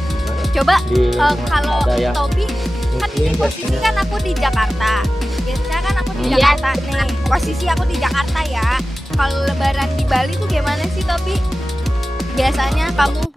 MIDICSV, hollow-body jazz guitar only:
0, 0, Header, 1, 2, 480
1, 0, Start_track
1, 0, Key_signature, 5, "minor"
1, 0, Tempo, 340909
1, 1342, Time_signature, 4, 2, 24, 8
1, 18664, End_track
2, 0, Start_track
2, 0, Title_t, "Hollow-body jazz guitar"
2, 0, Program_c, 0, 26
2, 91, Note_on_c, 0, 51, 80
2, 123, Note_on_c, 0, 63, 70
2, 154, Note_on_c, 0, 66, 75
2, 186, Note_on_c, 0, 73, 87
2, 938, Note_off_c, 0, 51, 0
2, 954, Note_off_c, 0, 63, 0
2, 963, Note_on_c, 0, 51, 84
2, 969, Note_off_c, 0, 66, 0
2, 979, Note_on_c, 0, 63, 76
2, 985, Note_off_c, 0, 73, 0
2, 996, Note_on_c, 0, 66, 75
2, 1011, Note_on_c, 0, 75, 89
2, 1296, Note_on_c, 0, 58, 94
2, 1302, Note_off_c, 0, 51, 0
2, 1310, Note_off_c, 0, 63, 0
2, 1319, Note_off_c, 0, 66, 0
2, 1326, Note_off_c, 0, 75, 0
2, 1327, Note_on_c, 0, 65, 90
2, 1358, Note_on_c, 0, 68, 91
2, 1391, Note_on_c, 0, 73, 105
2, 1996, Note_off_c, 0, 58, 0
2, 2013, Note_on_c, 0, 58, 89
2, 2027, Note_off_c, 0, 65, 0
2, 2043, Note_off_c, 0, 68, 0
2, 2045, Note_on_c, 0, 65, 82
2, 2059, Note_off_c, 0, 73, 0
2, 2078, Note_on_c, 0, 68, 77
2, 2108, Note_on_c, 0, 73, 95
2, 2731, Note_off_c, 0, 58, 0
2, 2746, Note_off_c, 0, 65, 0
2, 2759, Note_on_c, 0, 58, 94
2, 2763, Note_off_c, 0, 68, 0
2, 2775, Note_on_c, 0, 65, 81
2, 2778, Note_off_c, 0, 73, 0
2, 2791, Note_on_c, 0, 68, 79
2, 2807, Note_on_c, 0, 73, 99
2, 3197, Note_off_c, 0, 58, 0
2, 3214, Note_on_c, 0, 58, 92
2, 3231, Note_off_c, 0, 65, 0
2, 3239, Note_off_c, 0, 68, 0
2, 3247, Note_off_c, 0, 73, 0
2, 3247, Note_on_c, 0, 65, 85
2, 3280, Note_on_c, 0, 68, 83
2, 3311, Note_on_c, 0, 72, 102
2, 3917, Note_off_c, 0, 58, 0
2, 3934, Note_on_c, 0, 58, 78
2, 3947, Note_off_c, 0, 65, 0
2, 3964, Note_off_c, 0, 68, 0
2, 3965, Note_on_c, 0, 65, 72
2, 3980, Note_off_c, 0, 72, 0
2, 3997, Note_on_c, 0, 68, 71
2, 4029, Note_on_c, 0, 73, 90
2, 4779, Note_off_c, 0, 58, 0
2, 4795, Note_off_c, 0, 65, 0
2, 4811, Note_off_c, 0, 68, 0
2, 4827, Note_off_c, 0, 73, 0
2, 5133, Note_on_c, 0, 56, 98
2, 5165, Note_on_c, 0, 63, 90
2, 5197, Note_on_c, 0, 66, 89
2, 5228, Note_on_c, 0, 71, 108
2, 5837, Note_off_c, 0, 56, 0
2, 5854, Note_on_c, 0, 56, 89
2, 5866, Note_off_c, 0, 63, 0
2, 5882, Note_off_c, 0, 66, 0
2, 5887, Note_on_c, 0, 63, 79
2, 5898, Note_off_c, 0, 71, 0
2, 5918, Note_on_c, 0, 66, 81
2, 5952, Note_on_c, 0, 71, 90
2, 6571, Note_off_c, 0, 56, 0
2, 6588, Note_off_c, 0, 63, 0
2, 6598, Note_on_c, 0, 56, 89
2, 6603, Note_off_c, 0, 66, 0
2, 6614, Note_on_c, 0, 63, 79
2, 6620, Note_off_c, 0, 71, 0
2, 6630, Note_on_c, 0, 66, 86
2, 6646, Note_on_c, 0, 71, 99
2, 7035, Note_off_c, 0, 56, 0
2, 7052, Note_on_c, 0, 56, 97
2, 7067, Note_off_c, 0, 63, 0
2, 7079, Note_off_c, 0, 66, 0
2, 7084, Note_on_c, 0, 63, 88
2, 7087, Note_off_c, 0, 71, 0
2, 7115, Note_on_c, 0, 66, 86
2, 7148, Note_on_c, 0, 70, 100
2, 7756, Note_off_c, 0, 56, 0
2, 7773, Note_on_c, 0, 56, 76
2, 7786, Note_off_c, 0, 63, 0
2, 7801, Note_off_c, 0, 66, 0
2, 7804, Note_on_c, 0, 63, 75
2, 7818, Note_off_c, 0, 70, 0
2, 7837, Note_on_c, 0, 66, 73
2, 7869, Note_on_c, 0, 71, 85
2, 8619, Note_off_c, 0, 56, 0
2, 8634, Note_off_c, 0, 63, 0
2, 8641, Note_on_c, 0, 56, 82
2, 8651, Note_off_c, 0, 66, 0
2, 8658, Note_on_c, 0, 63, 79
2, 8667, Note_off_c, 0, 71, 0
2, 8673, Note_on_c, 0, 66, 76
2, 8688, Note_on_c, 0, 73, 93
2, 8970, Note_on_c, 0, 49, 96
2, 8981, Note_off_c, 0, 56, 0
2, 8990, Note_off_c, 0, 63, 0
2, 8997, Note_off_c, 0, 66, 0
2, 9002, Note_on_c, 0, 59, 93
2, 9005, Note_off_c, 0, 73, 0
2, 9034, Note_on_c, 0, 64, 91
2, 9065, Note_on_c, 0, 73, 107
2, 9675, Note_off_c, 0, 49, 0
2, 9692, Note_on_c, 0, 49, 88
2, 9705, Note_off_c, 0, 59, 0
2, 9721, Note_off_c, 0, 64, 0
2, 9724, Note_on_c, 0, 59, 80
2, 9737, Note_off_c, 0, 73, 0
2, 9755, Note_on_c, 0, 64, 82
2, 9787, Note_on_c, 0, 73, 99
2, 10410, Note_off_c, 0, 49, 0
2, 10426, Note_off_c, 0, 59, 0
2, 10437, Note_on_c, 0, 49, 95
2, 10442, Note_off_c, 0, 64, 0
2, 10453, Note_on_c, 0, 59, 85
2, 10458, Note_off_c, 0, 73, 0
2, 10468, Note_on_c, 0, 64, 80
2, 10485, Note_on_c, 0, 73, 98
2, 10874, Note_off_c, 0, 49, 0
2, 10891, Note_on_c, 0, 49, 95
2, 10906, Note_off_c, 0, 59, 0
2, 10918, Note_off_c, 0, 64, 0
2, 10923, Note_on_c, 0, 59, 84
2, 10926, Note_off_c, 0, 73, 0
2, 10956, Note_on_c, 0, 64, 89
2, 10987, Note_on_c, 0, 71, 100
2, 11595, Note_off_c, 0, 49, 0
2, 11612, Note_on_c, 0, 49, 77
2, 11626, Note_off_c, 0, 59, 0
2, 11642, Note_off_c, 0, 64, 0
2, 11644, Note_on_c, 0, 59, 72
2, 11657, Note_off_c, 0, 71, 0
2, 11676, Note_on_c, 0, 64, 71
2, 11708, Note_on_c, 0, 73, 86
2, 12458, Note_off_c, 0, 49, 0
2, 12474, Note_off_c, 0, 59, 0
2, 12490, Note_off_c, 0, 64, 0
2, 12506, Note_off_c, 0, 73, 0
2, 12815, Note_on_c, 0, 51, 98
2, 12846, Note_on_c, 0, 63, 87
2, 12879, Note_on_c, 0, 66, 86
2, 12910, Note_on_c, 0, 73, 108
2, 13515, Note_off_c, 0, 51, 0
2, 13531, Note_on_c, 0, 51, 90
2, 13547, Note_off_c, 0, 63, 0
2, 13563, Note_off_c, 0, 66, 0
2, 13565, Note_on_c, 0, 63, 79
2, 13579, Note_off_c, 0, 73, 0
2, 13596, Note_on_c, 0, 66, 80
2, 13627, Note_on_c, 0, 73, 94
2, 14250, Note_off_c, 0, 51, 0
2, 14267, Note_off_c, 0, 63, 0
2, 14277, Note_on_c, 0, 51, 91
2, 14282, Note_off_c, 0, 66, 0
2, 14293, Note_on_c, 0, 63, 79
2, 14298, Note_off_c, 0, 73, 0
2, 14308, Note_on_c, 0, 66, 84
2, 14324, Note_on_c, 0, 73, 98
2, 14714, Note_off_c, 0, 51, 0
2, 14731, Note_on_c, 0, 51, 95
2, 14746, Note_off_c, 0, 63, 0
2, 14758, Note_off_c, 0, 66, 0
2, 14763, Note_on_c, 0, 63, 82
2, 14766, Note_off_c, 0, 73, 0
2, 14795, Note_on_c, 0, 66, 87
2, 14826, Note_on_c, 0, 72, 104
2, 15435, Note_off_c, 0, 51, 0
2, 15452, Note_on_c, 0, 51, 79
2, 15465, Note_off_c, 0, 63, 0
2, 15482, Note_off_c, 0, 66, 0
2, 15484, Note_on_c, 0, 63, 72
2, 15497, Note_off_c, 0, 72, 0
2, 15515, Note_on_c, 0, 66, 72
2, 15548, Note_on_c, 0, 73, 91
2, 16298, Note_off_c, 0, 51, 0
2, 16314, Note_off_c, 0, 63, 0
2, 16323, Note_on_c, 0, 51, 81
2, 16330, Note_off_c, 0, 66, 0
2, 16339, Note_on_c, 0, 63, 76
2, 16346, Note_off_c, 0, 73, 0
2, 16356, Note_on_c, 0, 66, 78
2, 16370, Note_on_c, 0, 75, 92
2, 16652, Note_on_c, 0, 58, 100
2, 16662, Note_off_c, 0, 51, 0
2, 16670, Note_off_c, 0, 63, 0
2, 16679, Note_off_c, 0, 66, 0
2, 16685, Note_on_c, 0, 65, 93
2, 16686, Note_off_c, 0, 75, 0
2, 16715, Note_on_c, 0, 68, 88
2, 16748, Note_on_c, 0, 73, 107
2, 17354, Note_off_c, 0, 58, 0
2, 17371, Note_on_c, 0, 58, 86
2, 17386, Note_off_c, 0, 65, 0
2, 17401, Note_off_c, 0, 68, 0
2, 17402, Note_on_c, 0, 65, 81
2, 17418, Note_off_c, 0, 73, 0
2, 17435, Note_on_c, 0, 68, 80
2, 17466, Note_on_c, 0, 73, 98
2, 18089, Note_off_c, 0, 58, 0
2, 18105, Note_off_c, 0, 65, 0
2, 18116, Note_on_c, 0, 58, 90
2, 18122, Note_off_c, 0, 68, 0
2, 18133, Note_on_c, 0, 65, 86
2, 18137, Note_off_c, 0, 73, 0
2, 18148, Note_on_c, 0, 68, 84
2, 18164, Note_on_c, 0, 73, 97
2, 18557, Note_off_c, 0, 58, 0
2, 18574, Note_on_c, 0, 58, 96
2, 18590, Note_off_c, 0, 65, 0
2, 18598, Note_off_c, 0, 68, 0
2, 18605, Note_on_c, 0, 65, 91
2, 18606, Note_off_c, 0, 73, 0
2, 18664, Note_off_c, 0, 58, 0
2, 18664, Note_off_c, 0, 65, 0
2, 18664, End_track
0, 0, End_of_file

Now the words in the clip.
Masa Coba di eh, lingkungan kalau Tobi kan ini posisi biasanya. kan aku di Jakarta. Biasanya kan aku di Hmm. Jakarta nih. Posisi aku di Jakarta ya. Kalau lebaran di Bali tuh gimana sih Tobi? Biasanya Ah, kamu